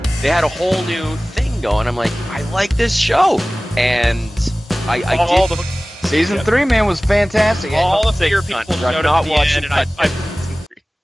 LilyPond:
<<
  \new Staff \with { instrumentName = "Picked electric bass" } { \clef bass \time 4/4 \key f \lydian \tempo 4 = 90 a,,4 a,8 a,,8 a,,8 a,,8 a,,8 a,,8 | a,,4 a,8 a,,8 a,,8 a,,8 a,,8 a,,8 | f,,4 f,8 f,,8 f,,8 f,,8 f,,8 f,,8 | f,,4 f,8 f,,8 f,,8 f,,8 f,,8 f,,8 | }
  \new DrumStaff \with { instrumentName = "Drums" } \drummode { \time 4/4 <cymc bd>8 hho16 sn16 <hho sn>8 hho8 <hho bd>8 <hho bd>8 <hho sn>8 hho8 | <hho bd>8 hho16 sn16 <hho sn>8 hho8 <hho bd>8 <hho bd>8 <hho sn>8 hho8 | <cymc bd>8 hho8 <hho sn>8 hho8 <hho bd>8 <hho bd>8 <hho sn>8 hho8 | <hho bd>8 hho8 <hho sn>8 hho16 sn16 <hho bd>8 hho8 <hho sn>8 hho8 | }
>>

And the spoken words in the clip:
They had a whole new thing going. I'm like, I like this show, and I, I All did. the- Season Yep. three, man, was fantastic. All the fear people for showed not up at the watching end, and I, I, season three.